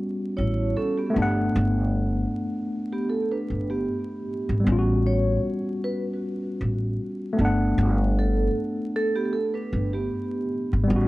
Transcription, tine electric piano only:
0.00 1.08 G3 medium
0.00 1.10 B3 medium
0.00 1.12 C#4 medium
0.00 1.14 F#4 medium
1.10 4.20 A3 medium
1.10 4.22 B3 medium
1.18 4.24 D4 medium
1.18 4.26 F#5 medium
4.60 7.32 G3 medium
4.64 7.34 B3 medium
4.68 7.36 C#4 medium
4.68 4.76 F4 medium
4.79 7.41 F#4 medium
7.33 10.43 A3 medium
7.37 10.45 B3 medium
7.41 10.47 D4 medium
7.41 10.49 F#5 medium
10.84 11.07 G3 medium
10.88 11.07 B3 medium
10.92 11.07 C#4 medium
10.96 11.07 F#4 medium

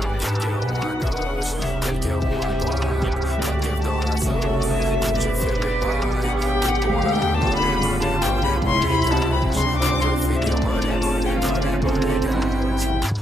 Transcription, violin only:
0.00 0.25 D5 medium
0.24 0.60 A5 medium
0.58 0.68 G5 soft
0.69 1.02 F#5 medium
1.03 1.08 E5 medium
1.14 1.36 F#5 medium
1.37 1.45 F#5 medium
1.60 1.81 E5 medium
1.82 1.90 D5 medium
2.05 3.03 E5 medium
3.29 3.41 E5 medium
3.39 3.60 D5 medium
3.61 3.82 D5 medium
3.82 4.17 A5 medium
4.16 4.26 F#5 medium
4.26 4.59 E5 medium
4.60 4.70 D5 medium
4.71 4.93 E5 medium
4.94 5.17 E5 medium
5.16 5.37 D5 medium
5.37 5.57 C5 medium
5.58 6.22 D5 medium
6.24 6.32 F#5 medium
6.47 6.70 G5 medium
6.68 6.90 F#5 medium
6.90 7.14 F5 medium
7.12 7.36 G5 medium
7.34 7.56 A5 loud
7.56 7.77 B5 medium
7.77 7.85 B5 loud
8.00 8.23 A5 medium
8.22 8.44 G5 loud
8.44 8.52 B5 medium
8.67 8.89 C6 loud
8.90 9.13 B5 loud
9.11 9.32 A5 loud
9.33 9.41 B5 medium
9.57 9.78 C6 loud
9.79 10.01 D6 loud
10.01 10.09 C6 loud
10.35 10.48 E5 medium
10.47 10.67 D5 medium
10.68 10.92 D5 medium
10.91 11.25 A5 medium
11.26 11.30 G5 medium
11.37 11.51 F5 medium
11.50 11.60 E5 medium
11.61 11.69 D5 medium
11.85 11.93 C5 medium
12.09 12.17 D5 medium
12.35 13.09 G5 medium

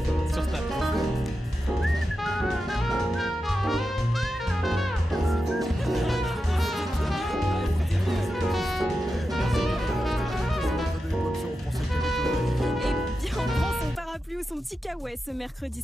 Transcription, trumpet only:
2.18 2.43 G#4 medium
2.42 2.56 F#4 medium
2.54 2.67 F4 medium
2.68 2.83 G#4 medium
2.81 3.03 A#4 medium
3.18 3.39 A#4 medium
3.43 3.57 G#4 medium
3.55 3.69 G4 medium
3.67 3.80 A#4 loud
3.79 4.01 C5 medium
4.15 4.37 C5 loud
4.40 4.52 A#4 medium
4.51 4.63 G#4 medium
4.63 4.72 C5 medium
4.76 4.97 C#5 medium
6.09 6.24 B4 loud
6.23 6.35 A#4 medium
6.37 6.48 C#4 medium
6.46 6.60 F#4 loud
6.58 6.75 A#4 loud
6.73 6.85 G#4 medium
6.87 6.98 C4 medium
6.96 7.09 D#4 medium
7.10 7.23 G4 loud
7.21 7.69 G#4 medium
8.34 8.45 B4 medium
8.43 8.53 G#4 medium
8.54 8.87 F#4 loud
9.31 9.43 A#4 loud
9.42 9.53 B4 medium
9.54 9.68 D5 loud
9.66 9.80 D#5 medium
9.78 9.94 B4 loud
9.93 10.04 G#4 medium
10.05 10.19 D#4 loud
10.17 10.29 C#4 medium
10.30 10.43 F#4 medium
10.42 10.50 A#4 medium
10.49 10.60 D#5 loud
10.59 10.69 C#5 medium
10.67 10.78 B4 medium
10.78 10.84 E4 medium
11.89 12.01 B4 medium
12.02 12.33 B4 loud
12.62 12.74 B4 medium
12.76 13.07 B4 medium
13.37 13.48 B4 medium
13.48 13.80 A#4 medium

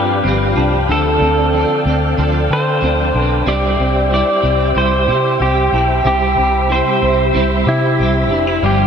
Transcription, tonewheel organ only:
0.00 0.85 G4 medium
0.00 3.43 D5 medium
0.00 3.43 F5 medium
0.00 6.01 G5 medium
0.89 3.45 A4 medium
3.47 8.87 G4 medium
3.47 8.59 C5 medium
3.47 8.59 E5 medium
6.05 8.61 B5 medium
8.63 8.87 D5 medium
8.63 8.87 F5 medium
8.63 8.87 C6 medium

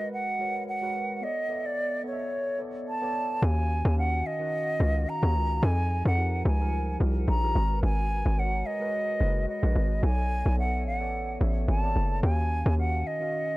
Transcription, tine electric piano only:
0.00 0.39 G#3 medium
0.00 0.39 F#4 medium
0.00 0.40 A#4 medium
0.00 0.84 B4 medium
0.39 0.73 G#3 medium
0.39 0.73 F#4 medium
0.39 0.74 A#4 medium
0.39 0.74 C#5 medium
0.81 1.14 G#3 medium
0.81 1.15 F#4 medium
0.81 1.15 A#4 medium
0.81 1.16 B4 medium
1.21 1.44 B3 medium
1.21 1.45 A4 medium
1.21 1.45 C#5 medium
1.21 1.45 D5 medium
1.48 1.94 B3 medium
1.48 1.95 A4 medium
1.48 1.95 D5 medium
1.48 1.96 E5 medium
2.04 2.49 B3 medium
2.04 2.50 A4 medium
2.04 2.50 C#5 medium
2.04 2.13 D#5 medium
2.13 2.54 E5 medium
2.59 2.93 B3 medium
2.59 2.93 A4 medium
2.59 2.94 C#5 medium
2.59 2.94 D5 medium
3.01 3.34 B3 medium
3.01 3.35 A4 medium
3.01 3.35 C#5 medium
3.01 3.36 D5 loud
3.41 3.87 D#3 medium
3.41 3.87 C#4 medium
3.41 3.88 F#4 medium
3.96 4.30 D#3 medium
3.96 4.31 C#4 medium
3.96 4.31 F#4 medium
3.96 4.32 F5 medium
4.39 4.72 D#3 medium
4.39 4.72 C#4 medium
4.39 4.73 F#4 medium
4.39 4.73 F#5 medium
4.79 5.13 D#3 medium
4.79 5.13 C#4 medium
4.79 5.14 F#4 medium
4.79 5.14 F5 medium
5.22 5.55 D#3 medium
5.22 5.55 C#4 medium
5.22 5.56 F#4 medium
5.22 5.56 G#5 medium
5.62 6.07 F3 medium
5.62 6.08 D#4 medium
5.62 6.08 F4 medium
5.62 6.09 G#4 medium
6.17 6.51 F3 medium
6.17 6.51 D#4 medium
6.17 6.52 G4 medium
6.17 6.52 A#4 medium
6.59 6.92 F3 medium
6.59 6.93 G3 medium
6.59 6.93 D#4 medium
6.59 6.94 A#4 medium
6.99 7.33 F3 medium
6.99 7.34 D#4 medium
6.99 7.34 G4 medium
6.99 7.35 A#4 medium
7.42 7.55 F3 medium
7.42 7.55 D#4 medium
7.42 7.56 G4 medium
7.42 7.54 A#4 medium
7.54 8.22 G#3 medium
7.54 8.22 F#4 medium
7.54 8.23 A#4 medium
7.54 8.23 B4 medium
8.36 8.71 G#3 medium
8.36 8.71 F#4 medium
8.36 8.72 A#4 medium
8.36 8.72 C#5 medium
8.79 9.12 G#3 medium
8.79 9.13 F#4 medium
8.79 9.13 A#4 medium
8.79 9.14 B4 medium
9.19 9.53 G#3 medium
9.19 9.54 F#4 medium
9.19 9.54 A#4 medium
9.19 9.55 B4 medium
9.62 9.95 G#3 medium
9.62 9.95 F#4 medium
9.62 9.96 A#4 medium
9.62 9.96 B4 medium
10.02 10.47 B3 medium
10.02 10.48 A4 medium
10.02 10.48 C#5 medium
10.02 10.49 D5 medium
10.57 10.91 B3 medium
10.57 10.91 A4 medium
10.57 10.92 C#5 medium
10.57 10.92 E5 medium
10.99 11.33 B3 medium
10.99 11.33 A4 medium
10.99 11.33 C#5 medium
10.99 11.34 D5 medium
11.39 11.74 B3 medium
11.39 11.74 A4 medium
11.39 11.74 C#5 medium
11.39 11.75 E5 medium
11.82 12.15 B3 medium
11.82 12.16 A4 medium
11.82 12.16 C#5 medium
11.82 12.16 D5 medium
12.22 12.68 D#3 medium
12.22 12.68 C#4 medium
12.22 12.69 F#4 medium
12.22 12.69 F5 medium
12.77 13.11 D#3 medium
12.77 13.12 C#4 medium
12.77 13.12 F#4 medium
12.77 13.12 F5 medium
13.20 13.53 D#3 medium
13.20 13.53 C#4 medium
13.20 13.54 F#4 medium
13.20 13.54 F5 medium

